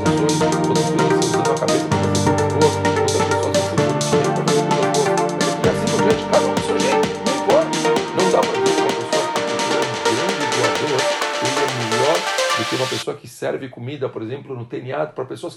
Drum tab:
HH |xxoxxxoxxxoxxxox|xxoxxxoxxxoxxxox|xxoxxxoxxxoxxxox|xxoxxxoxxxoxxxox|
SD |o--o--o-o-----o-|o-----o-o--o--o-|o--o--o-o-----o-|o-o-o-o-o-o-o-o-|
BD |----------------|----------------|----------------|o---o---o---o---|

HH |xxoxxxoxxxoxxxox|xxoxxxoxxxoxxxo-|xxo-xxoxxxox----|
SD |o-o-o-o-o-o-o-o-|oooooooooooooooo|oooooooooooo----|
BD |o---o---o---o---|o---o---o---o---|o---o---o-------|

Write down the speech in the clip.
ações, outras pessoas vão ser usando a cabeça para fazer coisas boas, outras pessoas vão ser usando dinheiro para fazer coisas boas e assim por diante, cada um do seu jeito, não importa. Não dá para dizer que uma pessoa que, porque ele é um grande doador, ele é melhor do que uma pessoa que serve comida, por exemplo, no teniado, para pessoas